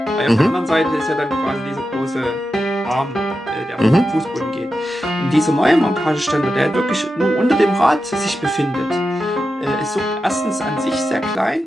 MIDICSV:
0, 0, Header, 1, 2, 480
1, 0, Start_track
1, 0, Tempo, 309757
1, 346, Time_signature, 4, 2, 24, 8
1, 17591, End_track
2, 0, Start_track
2, 0, Title_t, "Grand piano"
2, 0, Program_c, 0, 0
2, 100, Note_on_c, 0, 56, 93
2, 103, Note_on_c, 0, 80, 93
2, 106, Note_on_c, 0, 68, 90
2, 299, Note_off_c, 0, 56, 0
2, 301, Note_off_c, 0, 80, 0
2, 303, Note_off_c, 0, 68, 0
2, 585, Note_on_c, 0, 72, 74
2, 587, Note_on_c, 0, 60, 75
2, 594, Note_on_c, 0, 84, 74
2, 979, Note_off_c, 0, 72, 0
2, 980, Note_off_c, 0, 60, 0
2, 985, Note_off_c, 0, 84, 0
2, 1064, Note_on_c, 0, 56, 77
2, 1065, Note_on_c, 0, 68, 79
2, 1068, Note_on_c, 0, 80, 73
2, 1262, Note_off_c, 0, 56, 0
2, 1262, Note_off_c, 0, 68, 0
2, 1264, Note_off_c, 0, 80, 0
2, 1305, Note_on_c, 0, 60, 74
2, 1312, Note_on_c, 0, 72, 75
2, 1314, Note_on_c, 0, 84, 65
2, 1502, Note_off_c, 0, 60, 0
2, 1507, Note_off_c, 0, 72, 0
2, 1508, Note_off_c, 0, 84, 0
2, 1541, Note_on_c, 0, 68, 76
2, 1544, Note_on_c, 0, 80, 78
2, 1555, Note_on_c, 0, 92, 82
2, 1937, Note_off_c, 0, 68, 0
2, 1939, Note_off_c, 0, 80, 0
2, 1945, Note_off_c, 0, 92, 0
2, 2025, Note_on_c, 0, 60, 78
2, 2026, Note_on_c, 0, 72, 91
2, 2043, Note_on_c, 0, 84, 80
2, 2222, Note_off_c, 0, 60, 0
2, 2223, Note_off_c, 0, 72, 0
2, 2233, Note_off_c, 0, 84, 0
2, 2266, Note_on_c, 0, 55, 72
2, 2268, Note_on_c, 0, 79, 74
2, 2269, Note_on_c, 0, 67, 76
2, 2660, Note_off_c, 0, 55, 0
2, 2661, Note_off_c, 0, 79, 0
2, 2662, Note_off_c, 0, 67, 0
2, 2735, Note_on_c, 0, 58, 73
2, 2742, Note_on_c, 0, 70, 73
2, 2746, Note_on_c, 0, 82, 78
2, 2936, Note_off_c, 0, 58, 0
2, 2941, Note_off_c, 0, 70, 0
2, 2943, Note_off_c, 0, 82, 0
2, 2982, Note_on_c, 0, 72, 67
2, 2983, Note_on_c, 0, 60, 73
2, 2990, Note_on_c, 0, 84, 61
2, 3378, Note_off_c, 0, 60, 0
2, 3378, Note_off_c, 0, 72, 0
2, 3382, Note_off_c, 0, 84, 0
2, 3445, Note_on_c, 0, 58, 82
2, 3452, Note_on_c, 0, 70, 69
2, 3457, Note_on_c, 0, 82, 86
2, 3848, Note_off_c, 0, 58, 0
2, 3852, Note_off_c, 0, 70, 0
2, 3855, Note_off_c, 0, 82, 0
2, 3927, Note_on_c, 0, 55, 95
2, 3931, Note_on_c, 0, 67, 94
2, 3938, Note_on_c, 0, 79, 97
2, 4329, Note_off_c, 0, 55, 0
2, 4331, Note_off_c, 0, 67, 0
2, 4335, Note_off_c, 0, 79, 0
2, 4408, Note_on_c, 0, 58, 82
2, 4416, Note_on_c, 0, 70, 86
2, 4418, Note_on_c, 0, 82, 80
2, 4809, Note_off_c, 0, 58, 0
2, 4814, Note_off_c, 0, 70, 0
2, 4815, Note_off_c, 0, 82, 0
2, 4880, Note_on_c, 0, 55, 85
2, 4891, Note_on_c, 0, 67, 78
2, 4894, Note_on_c, 0, 79, 83
2, 5088, Note_off_c, 0, 55, 0
2, 5094, Note_off_c, 0, 67, 0
2, 5096, Note_off_c, 0, 79, 0
2, 5118, Note_on_c, 0, 58, 74
2, 5132, Note_on_c, 0, 70, 75
2, 5134, Note_on_c, 0, 82, 69
2, 5327, Note_off_c, 0, 58, 0
2, 5335, Note_off_c, 0, 70, 0
2, 5336, Note_off_c, 0, 82, 0
2, 5366, Note_on_c, 0, 67, 74
2, 5374, Note_on_c, 0, 79, 79
2, 5381, Note_on_c, 0, 91, 79
2, 5768, Note_off_c, 0, 67, 0
2, 5773, Note_off_c, 0, 79, 0
2, 5777, Note_off_c, 0, 91, 0
2, 5858, Note_on_c, 0, 60, 85
2, 5865, Note_on_c, 0, 72, 75
2, 5869, Note_on_c, 0, 84, 77
2, 6059, Note_off_c, 0, 60, 0
2, 6063, Note_off_c, 0, 72, 0
2, 6065, Note_off_c, 0, 84, 0
2, 6097, Note_on_c, 0, 55, 69
2, 6102, Note_on_c, 0, 79, 85
2, 6103, Note_on_c, 0, 67, 67
2, 6495, Note_off_c, 0, 55, 0
2, 6497, Note_off_c, 0, 79, 0
2, 6498, Note_off_c, 0, 67, 0
2, 6578, Note_on_c, 0, 58, 69
2, 6583, Note_on_c, 0, 70, 68
2, 6590, Note_on_c, 0, 82, 73
2, 6778, Note_off_c, 0, 58, 0
2, 6782, Note_off_c, 0, 70, 0
2, 6786, Note_off_c, 0, 82, 0
2, 6818, Note_on_c, 0, 60, 61
2, 6825, Note_on_c, 0, 72, 67
2, 6825, Note_on_c, 0, 84, 73
2, 7215, Note_off_c, 0, 60, 0
2, 7219, Note_off_c, 0, 72, 0
2, 7219, Note_off_c, 0, 84, 0
2, 7301, Note_on_c, 0, 58, 76
2, 7310, Note_on_c, 0, 70, 81
2, 7313, Note_on_c, 0, 82, 74
2, 7697, Note_off_c, 0, 58, 0
2, 7702, Note_off_c, 0, 70, 0
2, 7704, Note_off_c, 0, 82, 0
2, 7792, Note_on_c, 0, 53, 91
2, 7797, Note_on_c, 0, 65, 94
2, 7801, Note_on_c, 0, 77, 94
2, 8183, Note_off_c, 0, 53, 0
2, 8186, Note_off_c, 0, 65, 0
2, 8189, Note_off_c, 0, 77, 0
2, 8276, Note_on_c, 0, 56, 73
2, 8276, Note_on_c, 0, 68, 74
2, 8283, Note_on_c, 0, 80, 77
2, 8666, Note_off_c, 0, 56, 0
2, 8666, Note_off_c, 0, 68, 0
2, 8670, Note_off_c, 0, 80, 0
2, 8756, Note_on_c, 0, 65, 79
2, 8759, Note_on_c, 0, 53, 75
2, 8759, Note_on_c, 0, 77, 80
2, 8949, Note_off_c, 0, 65, 0
2, 8951, Note_off_c, 0, 53, 0
2, 8951, Note_off_c, 0, 77, 0
2, 8990, Note_on_c, 0, 56, 68
2, 8997, Note_on_c, 0, 68, 69
2, 9004, Note_on_c, 0, 80, 72
2, 9186, Note_off_c, 0, 56, 0
2, 9189, Note_off_c, 0, 68, 0
2, 9194, Note_off_c, 0, 80, 0
2, 9241, Note_on_c, 0, 65, 81
2, 9243, Note_on_c, 0, 77, 75
2, 9246, Note_on_c, 0, 89, 74
2, 9628, Note_off_c, 0, 65, 0
2, 9630, Note_off_c, 0, 77, 0
2, 9631, Note_off_c, 0, 89, 0
2, 9718, Note_on_c, 0, 74, 77
2, 9720, Note_on_c, 0, 62, 83
2, 9727, Note_on_c, 0, 86, 79
2, 9910, Note_off_c, 0, 74, 0
2, 9911, Note_off_c, 0, 62, 0
2, 9915, Note_off_c, 0, 86, 0
2, 9963, Note_on_c, 0, 67, 82
2, 9965, Note_on_c, 0, 55, 81
2, 9972, Note_on_c, 0, 79, 72
2, 10350, Note_off_c, 0, 67, 0
2, 10351, Note_off_c, 0, 55, 0
2, 10355, Note_off_c, 0, 79, 0
2, 10437, Note_on_c, 0, 59, 74
2, 10438, Note_on_c, 0, 71, 77
2, 10444, Note_on_c, 0, 83, 72
2, 10630, Note_off_c, 0, 59, 0
2, 10630, Note_off_c, 0, 71, 0
2, 10634, Note_off_c, 0, 83, 0
2, 10672, Note_on_c, 0, 74, 68
2, 10676, Note_on_c, 0, 62, 72
2, 10686, Note_on_c, 0, 86, 79
2, 11063, Note_off_c, 0, 74, 0
2, 11066, Note_off_c, 0, 62, 0
2, 11072, Note_off_c, 0, 86, 0
2, 11158, Note_on_c, 0, 71, 80
2, 11165, Note_on_c, 0, 59, 79
2, 11167, Note_on_c, 0, 83, 72
2, 11547, Note_off_c, 0, 71, 0
2, 11551, Note_off_c, 0, 59, 0
2, 11552, Note_off_c, 0, 83, 0
2, 11632, Note_on_c, 0, 55, 95
2, 11641, Note_on_c, 0, 67, 102
2, 11642, Note_on_c, 0, 79, 94
2, 12023, Note_off_c, 0, 55, 0
2, 12029, Note_off_c, 0, 67, 0
2, 12029, Note_off_c, 0, 79, 0
2, 12106, Note_on_c, 0, 58, 83
2, 12113, Note_on_c, 0, 70, 76
2, 12121, Note_on_c, 0, 82, 78
2, 12500, Note_off_c, 0, 58, 0
2, 12504, Note_off_c, 0, 70, 0
2, 12508, Note_off_c, 0, 82, 0
2, 12586, Note_on_c, 0, 55, 79
2, 12592, Note_on_c, 0, 67, 84
2, 12597, Note_on_c, 0, 79, 84
2, 12783, Note_off_c, 0, 55, 0
2, 12787, Note_off_c, 0, 67, 0
2, 12789, Note_off_c, 0, 79, 0
2, 12827, Note_on_c, 0, 58, 80
2, 12835, Note_on_c, 0, 70, 73
2, 12843, Note_on_c, 0, 82, 81
2, 13023, Note_off_c, 0, 58, 0
2, 13028, Note_off_c, 0, 70, 0
2, 13033, Note_off_c, 0, 82, 0
2, 13083, Note_on_c, 0, 67, 84
2, 13087, Note_on_c, 0, 79, 80
2, 13087, Note_on_c, 0, 91, 85
2, 13469, Note_off_c, 0, 67, 0
2, 13472, Note_off_c, 0, 79, 0
2, 13472, Note_off_c, 0, 91, 0
2, 13542, Note_on_c, 0, 60, 83
2, 13548, Note_on_c, 0, 72, 81
2, 13550, Note_on_c, 0, 84, 81
2, 13740, Note_off_c, 0, 60, 0
2, 13743, Note_off_c, 0, 72, 0
2, 13745, Note_off_c, 0, 84, 0
2, 13787, Note_on_c, 0, 53, 78
2, 13790, Note_on_c, 0, 65, 73
2, 13801, Note_on_c, 0, 77, 83
2, 14180, Note_off_c, 0, 53, 0
2, 14182, Note_off_c, 0, 65, 0
2, 14188, Note_off_c, 0, 77, 0
2, 14259, Note_on_c, 0, 56, 76
2, 14262, Note_on_c, 0, 68, 77
2, 14265, Note_on_c, 0, 80, 73
2, 14458, Note_off_c, 0, 56, 0
2, 14460, Note_off_c, 0, 68, 0
2, 14462, Note_off_c, 0, 80, 0
2, 14504, Note_on_c, 0, 60, 68
2, 14506, Note_on_c, 0, 72, 67
2, 14514, Note_on_c, 0, 84, 71
2, 14898, Note_off_c, 0, 60, 0
2, 14899, Note_off_c, 0, 72, 0
2, 14904, Note_off_c, 0, 84, 0
2, 14973, Note_on_c, 0, 68, 85
2, 14976, Note_on_c, 0, 56, 85
2, 14985, Note_on_c, 0, 80, 75
2, 15371, Note_off_c, 0, 68, 0
2, 15373, Note_off_c, 0, 56, 0
2, 15378, Note_off_c, 0, 80, 0
2, 15464, Note_on_c, 0, 56, 97
2, 15471, Note_on_c, 0, 80, 94
2, 15475, Note_on_c, 0, 68, 95
2, 15661, Note_off_c, 0, 56, 0
2, 15665, Note_off_c, 0, 80, 0
2, 15667, Note_off_c, 0, 68, 0
2, 15949, Note_on_c, 0, 60, 70
2, 15956, Note_on_c, 0, 72, 73
2, 15962, Note_on_c, 0, 75, 87
2, 16340, Note_off_c, 0, 60, 0
2, 16345, Note_off_c, 0, 72, 0
2, 16348, Note_off_c, 0, 75, 0
2, 16433, Note_on_c, 0, 56, 84
2, 16437, Note_on_c, 0, 80, 79
2, 16438, Note_on_c, 0, 68, 77
2, 16626, Note_off_c, 0, 56, 0
2, 16628, Note_off_c, 0, 80, 0
2, 16629, Note_off_c, 0, 68, 0
2, 16681, Note_on_c, 0, 60, 72
2, 16684, Note_on_c, 0, 72, 65
2, 16693, Note_on_c, 0, 75, 66
2, 16871, Note_off_c, 0, 60, 0
2, 16873, Note_off_c, 0, 72, 0
2, 16877, Note_off_c, 0, 75, 0
2, 16911, Note_on_c, 0, 60, 77
2, 16916, Note_on_c, 0, 75, 80
2, 16921, Note_on_c, 0, 72, 80
2, 17302, Note_off_c, 0, 60, 0
2, 17304, Note_off_c, 0, 75, 0
2, 17307, Note_off_c, 0, 72, 0
2, 17393, Note_on_c, 0, 56, 95
2, 17397, Note_on_c, 0, 68, 94
2, 17401, Note_on_c, 0, 80, 94
2, 17586, Note_off_c, 0, 56, 0
2, 17588, Note_off_c, 0, 68, 0
2, 17590, Note_off_c, 0, 80, 0
2, 17591, End_track
0, 0, End_of_file